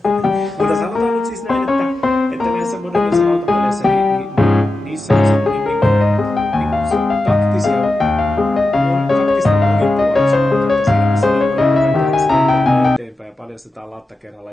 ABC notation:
X:1
M:2/4
L:1/16
Q:1/4=83
K:Ab
V:1 name="Grand piano"
[A,Aa] [G,Gg]2 [A,Aa]2 [B,Bb]3 | [Ccc'] [Ddd']2 [Ccc']2 [B,Bb]3 | [A,Aa] [F,Ff]2 [A,Aa]2 [G,Gg]3 | [A,,F,DA]2 z2 [A,,F,DAd]2 A B |
c e2 g a f g f | e2 f e g f2 e | f2 d d e f2 e | d c2 d f2 c d |
e _f2 a b g a g |]
V:2 name="Grand piano"
z8 | z8 | z8 | z8 |
A,,2 [A,CA]2 E,,2 [A,CA]2 | A,,2 [A,CA]2 E,,2 [A,CA]2 | D,2 [A,DA]2 A,,2 [A,DA]2 | D,2 [A,DA]2 A,,2 [A,DA]2 |
[D,_F]2 [E,G]2 [D,F]2 [C,E]2 |]